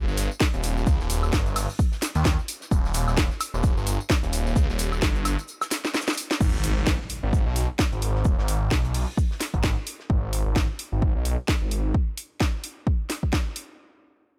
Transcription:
0.08 G1, tambourine
0.17 open hi-hat, tambourine, shaker
0.31 tambourine
0.40 kick, snare, tambourine, shaker
0.54 D#1, closed hi-hat, tambourine
0.63 open hi-hat, tambourine, shaker
0.77 snare, tambourine
0.87 C#2, kick, tambourine, shaker
1.00 D#1, snare, tambourine
1.10 open hi-hat, tambourine, shaker
1.23 tambourine, high woodblock
1.33 G1, kick, snare, tambourine, shaker
1.46 closed hi-hat, tambourine
1.56 open hi-hat, tambourine, high woodblock
1.70 tambourine
1.79 kick, tambourine, shaker
1.92 snare, tambourine
2.02 snare, open hi-hat, tambourine, shaker
2.15 D#2, closed hi-hat, tambourine
2.25 kick, snare, tambourine, shaker
2.39 tambourine
2.48 open hi-hat, tambourine, shaker
2.61 snare, tambourine
2.71 D#1, kick, tambourine, shaker
2.85 snare, tambourine
2.94 open hi-hat, tambourine, shaker
3.08 D#1, snare, tambourine, high woodblock
3.17 kick, snare, tambourine, shaker
3.31 snare, tambourine
3.40 open hi-hat, tambourine, high woodblock, shaker
3.54 D#1, tambourine
3.63 kick, tambourine, shaker
3.77 G1, tambourine
3.86 open hi-hat, tambourine, shaker
4.00 tambourine
4.10 kick, snare, tambourine, shaker
4.23 D#1, closed hi-hat, tambourine
4.33 open hi-hat, tambourine, shaker
4.46 snare, tambourine
4.56 C#2, kick, tambourine, shaker
4.69 D#1, snare, tambourine
4.79 open hi-hat, tambourine, shaker
4.92 tambourine, high woodblock
5.02 G1, kick, snare, tambourine, shaker
5.15 closed hi-hat, tambourine
5.25 snare, open hi-hat, tambourine, high woodblock, shaker
5.39 closed hi-hat, tambourine
5.48 tambourine, shaker
5.61 snare, tambourine, high woodblock, shaker
5.71 snare, open hi-hat, tambourine, shaker
5.85 snare, tambourine
5.94 snare, tambourine, shaker
6.01 snare, shaker
6.07 snare, tambourine, shaker
6.13 snare, shaker
6.17 open hi-hat, tambourine, shaker
6.31 snare, tambourine
6.41 G#1, kick, crash, impact, shaker
6.54 snare
6.64 open hi-hat, shaker
6.77 G#1, snare
6.87 kick, snare, shaker
7.01 snare
7.10 open hi-hat, shaker
7.23 G#1
7.33 kick, shaker
7.46 B1
7.56 open hi-hat, shaker
7.79 kick, snare, shaker
7.92 G#1, closed hi-hat
8.02 open hi-hat, shaker
8.15 snare
8.25 D#1, kick, shaker
8.38 G#1, snare
8.48 open hi-hat, shaker
8.71 B1, kick, snare, shaker
8.85 closed hi-hat
8.94 open hi-hat
9.17 kick, shaker
9.31 snare
9.40 snare, open hi-hat, shaker
9.54 G#1, kick, closed hi-hat
9.63 kick, snare, shaker
9.87 open hi-hat, shaker
10.00 snare
10.10 G#1, kick
10.33 open hi-hat
10.46 G#1
10.56 kick, snare
10.79 open hi-hat
10.92 G#1
11.02 kick
11.15 B1
11.25 open hi-hat
11.48 kick, snare
11.62 G#1
11.71 open hi-hat
11.94 kick
12.17 open hi-hat
12.40 kick, snare
12.64 open hi-hat
12.87 kick
13.10 snare, open hi-hat
13.23 kick
13.33 kick, snare
13.56 open hi-hat

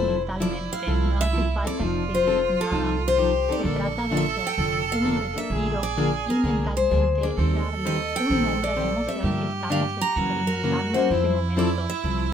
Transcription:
Already playing: F1 F3 C4 E4 A4 C5
0.40 F3 C4 E4 A4 D5
0.73 F5
0.87 C2 F3 C4 E4 A4
1.21 E5
1.32 F3 C4 E4 A4
1.65 C4 E4 A4 D5
1.78 F1 F3 C4 D#4 F4
1.82 A4
2.15 C5
2.26 F3 C4 D#4 A4
2.61 A4
2.72 C2 F3 C4 D#4 A4
3.08 C5
3.18 F3 C4 D#4 G4 A4
3.49 C4 D#4 A4 D5
3.64 A#1 D3 F3 A#3 D4 A4
4.11 D3 F3 A#3 D4 A4
4.17 E5
4.47 G5
4.57 F1 D3 F3 A#3 D4 A4
4.92 F5
5.03 D3 F3 A#3 D4 A4
5.34 A#3 D4 A4 E5
5.50 A#1 D3 F3 A#3 D4 G#4
5.83 D5
5.97 D3 F3 A#3 D4 G#4
6.30 A#4
6.44 C2 D3 F3 A#3 D4 G#4
6.77 C5
6.91 D2 D3 F3 A#3 D4 G#4
7.21 A#3 D4 G#4 D5
7.37 D#2 D#3 G3 C4 G4 A4 C5
7.85 D#3 G3 C4 G4 C5 D#5
8.16 G5
8.30 A#1 D#3 G3 C4 G4 C5
8.64 D5
8.76 D#3 G3 C4 G4 C5
9.07 C4 G4 C5 E5
9.23 G2 D3 F3 A#3 D4 G4
9.70 D3 F3 A#3 D4 G4 F5
10.01 A#5
10.16 F#2 C#3 E3 A#3 C#4 F#4
10.47 A#4
10.64 C#3 E3 A#3 C#4 F#4
10.94 A#3 C#4 F#4 C5
11.10 F2 F3 C4 E4 A4
11.57 F3 C4 E4 A4 D5
11.90 E5
12.04 C2 F3 C4 E4 A4

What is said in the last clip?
mentalmente, no hace falta escribir nada. Se trata de hacer un respiro y mentalmente darle un nombre a la emoción que estamos experimentando en ese momento.